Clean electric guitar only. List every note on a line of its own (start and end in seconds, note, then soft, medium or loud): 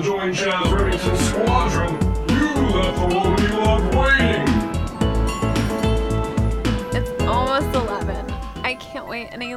0.38 0.46 C#5 loud
0.65 0.72 B4 loud
0.92 1.47 C#5 loud
1.47 2.29 A4 loud
2.29 2.80 B4 medium
2.83 2.91 B4 medium
3.11 3.88 G#4 medium
3.93 4.00 F#4 medium
4.20 4.76 E4 medium
4.75 5.00 C#5 medium
5.02 5.27 B4 medium
5.29 5.79 C#5 medium
5.84 6.65 A4 medium
6.65 7.20 B4 medium
7.20 7.47 C#5 medium
7.47 8.28 B4 medium
8.29 8.54 C#5 medium
8.56 9.07 B4 medium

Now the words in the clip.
join Chaz Remington's squadron, you left the woman you loved waiting. It's almost 11. I can't wait any